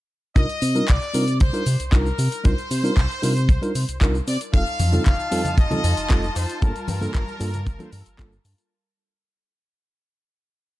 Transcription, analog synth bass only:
0.36 C2
0.62 C3
0.90 C2
1.14 C3
1.41 C2
1.66 C3
1.80 C2
1.92 C2
2.19 C3
2.45 C2
2.71 C3
2.97 C2
3.23 C3
3.49 C2
3.75 C3
3.89 C2
4.01 C2
4.27 C3
4.54 F1
4.80 F2
5.07 F1
5.32 F2
5.58 F1
5.84 F2
5.97 F1
6.11 F1
6.36 F2
6.62 G1
6.88 G2
7.15 G1
7.40 G2
7.67 G1
7.93 G2
8.06 G1
8.19 G1
8.45 G2

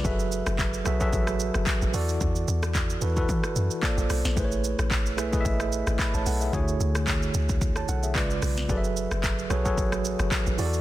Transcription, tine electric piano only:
0.04 F#3 F#4 G#4 A4 B4 E5
0.85 F#3 F#4 G#4 A4 B4 E5
1.00 F#3 F#4 G#4 A4 B4 E5
1.93 E3 E4 F#4 A4 D5
3.01 E3 E4 F#4 A4 B4
3.15 E3 E4 F#4 A4 B4
3.82 A#3 F4 A4 C5 D5
4.36 A3 E4 G#4 B4 C5
4.44 C#5
5.17 A3 E4 G#4 B4 E5
5.32 A3 E4 G#4 B4 D#5
5.41 E5
5.99 B5
6.14 C#5 A5
6.26 A4 F#5
6.41 G#4 E5
6.52 D3 A3 E4 F#4 G#4 C#5
7.77 C#5 A5
7.89 A4 F#5
8.03 G#4 E5
8.14 C#3 G#3 F4 B4 D5
8.68 F#3 F#4 G#4 A4 B4 D5
8.77 E5
9.49 F#3 F#4 G#4 A4 B4 C#5
9.64 F#3 F#4 G#4 A4 B4 C#5
10.57 E3 E4 F#4 G#4 D5
10.66 A4

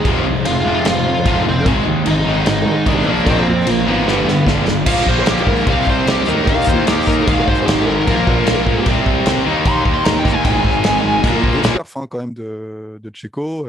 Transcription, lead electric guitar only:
0.46 F4 F5
0.87 F4 F5
1.49 C4 C5
2.08 D#4 D#5
2.48 D#4 D#5
2.87 D4 D5
3.29 C4 C5
3.70 A#3 A#4
3.87 B3 B4
4.87 F5
5.09 C5
5.28 G4
5.48 A#4
5.70 F5
5.90 C5
6.11 G4
6.29 A#4
6.50 F5
6.68 C5
6.89 G4
7.08 A#4
7.28 F5
7.48 C5
7.67 G4
7.88 A#4
8.08 A#4
9.68 C6
9.94 C6
10.05 A#5
10.19 G5
10.33 G#5
10.45 G#5

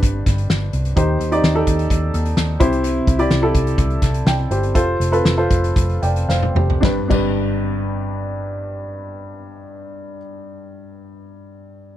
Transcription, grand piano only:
Already playing: G2 D4 G4 B4 C5
0.96 D#3 D#4 G4 C5
1.32 D#4 G4 D5
1.55 D#4 G4 A4
2.60 C3 E4 G4 C5
3.19 E4 G4 D5
3.42 E4 G4 A4
4.27 D5 G5
4.51 G4 C5
4.75 F4 A4 C5
5.12 F4 A4 B4
5.37 F4 A4 C5
6.02 D5 G5
6.29 C5 F5
6.56 G4 C5
6.81 G2 D4 G4 B4
7.08 G2 D4 G4 B4

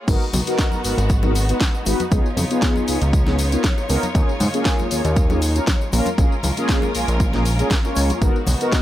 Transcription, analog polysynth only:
0.07 B3 D#4 F#4 A#4
0.46 B3 D#4 F#4 A#4
0.83 B3 D#4 F#4 A#4
1.22 B3 D#4 F#4 A#4
1.48 B3 D#4 F#4 B4
1.86 B3 D#4 F#4 B4
2.11 B3 D#4 F4 G#4
2.50 B3 D#4 F4 G#4
2.87 B3 D#4 F4 G#4
3.26 B3 D#4 F4 G#4
3.52 B3 D#4 F4 A#4
3.88 B3 D#4 F4 A#4
4.14 A#3 C#4 F4 G#4
4.53 A#3 C#4 F4 G#4
4.90 A#3 C#4 F4 G#4
5.29 A#3 C#4 F4 G#4
5.55 A#3 C#4 F4 A#4
5.92 A#3 C#4 F4 A#4
6.18 A#3 C#4 F4 G#4
6.57 A#3 C#4 F4 G#4
6.94 A#3 C#4 F4 G#4
7.33 A#3 C#4 F4 G#4
7.58 A#3 C#4 F4 G#4
7.84 A#3 C#4 F4 C#5
8.21 B3 D#4 F#4 A#4
8.60 B3 D#4 F#4 A#4

